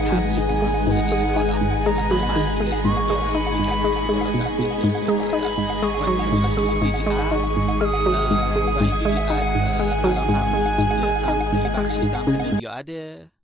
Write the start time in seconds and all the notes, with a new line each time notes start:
Already playing: G#1 G#3 D#4 G#4 B4 F#5
0.00 cabasa, low woodblock
0.12 F#3
0.25 cabasa, low woodblock
0.37 D#3 G#5, cabasa
0.49 cabasa, low woodblock
0.62 G#3
0.74 cabasa, low woodblock
0.86 G#2 G#5, cabasa
0.92 F#5
0.99 low woodblock
1.12 G#3
1.24 cabasa, low woodblock
1.36 D#4 G#5, cabasa
1.49 G#5, cabasa, low woodblock
1.54 G#5 A#5
1.61 G#2
1.71 F#5 G#5, cabasa, low woodblock
1.86 G#3 A#5, cabasa
1.98 cabasa, low woodblock
2.11 F#3 B5
2.23 cabasa, low woodblock
2.35 D#3, cabasa
2.47 cabasa, low woodblock
2.60 G#3
2.72 cabasa, low woodblock
2.85 G#2 C#6, cabasa
2.97 low woodblock
3.10 G#3
3.22 cabasa, low woodblock
3.34 D#4 B5, cabasa
3.47 cabasa, low woodblock
3.59 G#2
3.71 cabasa, low woodblock
3.84 G#3, cabasa
3.96 cabasa, low woodblock
4.09 G#3
4.21 cabasa, low woodblock
4.33 B2, cabasa
4.46 cabasa, low woodblock
4.59 B2
4.71 cabasa, low woodblock
4.83 G#1 G#2, cabasa
4.95 low woodblock
5.08 G#3 A#5
5.20 cabasa, low woodblock
5.32 D#4 B5, cabasa
5.45 cabasa, low woodblock
5.58 G#2
5.70 cabasa, low woodblock
5.82 G#3 C#6, cabasa
5.94 cabasa, low woodblock
6.07 F#3
6.19 cabasa, low woodblock
6.31 G#2, cabasa
6.44 cabasa, low woodblock
6.57 G#3
6.69 cabasa, low woodblock
6.82 G#2, cabasa
6.94 low woodblock
7.06 G#3 C#6
7.11 B5
7.19 cabasa, low woodblock
7.31 D#4 C#6, cabasa
7.43 cabasa, low woodblock
7.57 G#2
7.69 cabasa, low woodblock
7.80 G#3 F6, cabasa
7.85 D#6
7.93 cabasa, low woodblock
8.06 F#3
8.18 cabasa, low woodblock
8.30 G#2, cabasa
8.43 cabasa, low woodblock
8.56 G#3
8.68 cabasa, low woodblock
8.80 G#2, cabasa
8.92 low woodblock
9.05 G#3 E5
9.17 cabasa, low woodblock
9.30 D#4 F#5, cabasa
9.42 cabasa, low woodblock
9.55 G#2
9.67 cabasa, low woodblock
9.79 G#3 G#5, cabasa
9.91 cabasa, low woodblock
10.04 F#3
10.16 cabasa, low woodblock
10.29 G#2, cabasa
10.41 cabasa, low woodblock
10.53 G#3
10.66 cabasa, low woodblock
10.78 G#2, cabasa
10.91 cabasa, low woodblock
11.03 G#3
11.16 cabasa, low woodblock
11.28 D#4, cabasa
11.41 cabasa, low woodblock
11.53 G#2
11.65 cabasa, low woodblock
11.77 G#3, cabasa
11.90 cabasa, low woodblock
12.02 G#2
12.15 cabasa, low woodblock
12.27 C#3, cabasa
12.40 cabasa, low woodblock
12.52 G#2